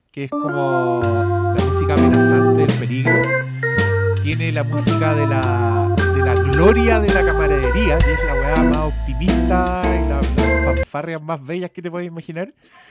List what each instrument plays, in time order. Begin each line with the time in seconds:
0.32 tonewheel organ D4
0.49 tonewheel organ F4
1.02 tonewheel organ G2 F4, ride
1.57 tonewheel organ F2 G4, snare, hi-hat pedal, ride
1.96 hollow-body jazz guitar F3 B3 E4, snare
2.12 tonewheel organ A2 G4, ride
2.67 tonewheel organ B2, snare, hi-hat pedal, ride
3.05 hollow-body jazz guitar A#3 E4 A4, tonewheel organ B4
3.21 tonewheel organ C3 C5, ride
3.63 tonewheel organ A#4
3.77 tonewheel organ G2, snare, hi-hat pedal, ride
4.17 ride
4.32 tonewheel organ A#2, ride
4.73 tonewheel organ D4
4.86 tonewheel organ A2, snare, hi-hat pedal, ride
4.91 tonewheel organ E4
5.42 tonewheel organ G2 F4, ride
5.97 tonewheel organ F2 G4, snare, hi-hat pedal, ride
6.36 ride
6.52 tonewheel organ D2 G4, ride
6.91 tonewheel organ F4
7.08 tonewheel organ A1 G4, snare, hi-hat pedal, ride
7.62 tonewheel organ B1 B4, ride
8.00 tonewheel organ B4, kick, ride
8.18 tonewheel organ G1, hi-hat pedal
8.55 hollow-body jazz guitar F3 B3 E4, ride
8.72 tonewheel organ A1, ride
9.28 tonewheel organ B1, hollow-body jazz guitar F3 B3 E4, snare, hi-hat pedal, ride
9.66 tonewheel organ B1, ride
9.83 tonewheel organ C2, hollow-body jazz guitar A#3 E4 A4, ride
10.22 snare
10.37 tonewheel organ D2, hollow-body jazz guitar A#3 E4 A4, snare, hi-hat pedal, ride
10.43 tonewheel organ C5
10.77 ride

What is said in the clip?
que es como la música amenazante del peligro. Tiene la música de la, de la gloria de la camaradería, que es la weá más optimista y la- las fanfarrias más bellas que te puedes imaginar.